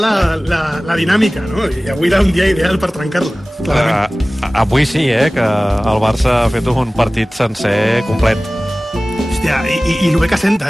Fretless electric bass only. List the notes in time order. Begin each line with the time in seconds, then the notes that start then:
0.22 G1
0.59 F1
0.95 G2
1.21 muted fretless electric bass stroke
1.34 C2
1.71 G1
2.09 A#1
2.21 D2
2.59 D2
2.96 D3
3.21 muted fretless electric bass stroke
3.34 G1
3.58 G1
3.95 G1
4.20 C2
4.58 A#1
4.94 C3
5.20 muted fretless electric bass stroke
5.33 F2
5.70 C2
6.08 A#1
6.20 A1
6.58 A1
6.95 A1
8.19 G1
8.44 muted fretless electric bass stroke
8.57 G1
8.83 muted fretless electric bass stroke
8.93 A#1
9.18 D2
9.56 D2
9.81 muted fretless electric bass stroke
9.93 F1
10.17 D2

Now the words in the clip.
la, la, la dinàmica, no? I avui era un dia ideal per trencar-la, clarament. Uh, avui sí, eh, que el Barça ha fet un partit sencer complet. Hòstia, i, i, i el bé que senta,